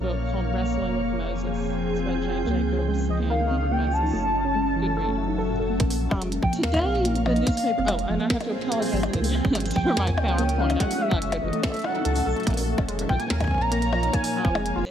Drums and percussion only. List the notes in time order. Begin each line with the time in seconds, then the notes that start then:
5.80 kick, closed hi-hat
5.90 open hi-hat
6.11 kick, percussion blips
6.22 closed hi-hat
6.32 closed hi-hat
6.43 kick
6.53 closed hi-hat
6.63 snare, closed hi-hat
6.74 kick, closed hi-hat, percussion blips
6.76 percussion blips
6.79 percussion blips
6.82 percussion blips
7.05 closed hi-hat
7.15 closed hi-hat
7.26 percussion blips
7.36 closed hi-hat
7.47 kick, closed hi-hat
7.57 open hi-hat
7.88 closed hi-hat, percussion blips
7.99 closed hi-hat
8.30 kick, snare, closed hi-hat
8.41 closed hi-hat, percussion blips
8.72 closed hi-hat
8.82 open hi-hat
8.86 open hi-hat
8.89 open hi-hat
8.93 open hi-hat
8.96 open hi-hat
9.00 closed hi-hat, open hi-hat, percussion blips
9.13 kick, closed hi-hat
9.24 open hi-hat
9.45 kick
9.55 closed hi-hat, percussion blips
9.60 closed hi-hat
9.66 closed hi-hat
9.71 closed hi-hat
9.76 kick
9.97 snare, closed hi-hat
10.07 kick, closed hi-hat
10.18 percussion blips
10.38 closed hi-hat
10.49 closed hi-hat
10.70 closed hi-hat, percussion blips
10.80 kick, closed hi-hat
10.91 open hi-hat
11.11 kick
11.22 closed hi-hat
11.32 closed hi-hat, percussion blips
11.53 closed hi-hat
11.63 kick, snare, closed hi-hat
11.74 closed hi-hat
11.77 closed hi-hat
11.79 closed hi-hat
11.82 closed hi-hat, percussion blips
12.05 closed hi-hat
12.15 open hi-hat
12.36 closed hi-hat
12.40 closed hi-hat
12.43 kick, closed hi-hat
12.47 closed hi-hat
12.50 closed hi-hat
12.54 closed hi-hat, open hi-hat
12.78 kick, percussion blips
12.89 closed hi-hat
12.99 closed hi-hat
13.09 kick
13.20 closed hi-hat
13.30 snare, closed hi-hat
13.40 kick, closed hi-hat, percussion blips
13.44 kick
13.47 kick
13.51 kick
13.54 kick
13.58 kick
13.72 closed hi-hat
13.82 closed hi-hat
13.93 percussion blips
14.03 closed hi-hat
14.13 kick, closed hi-hat
14.24 open hi-hat
14.45 kick
14.55 percussion blips
14.66 closed hi-hat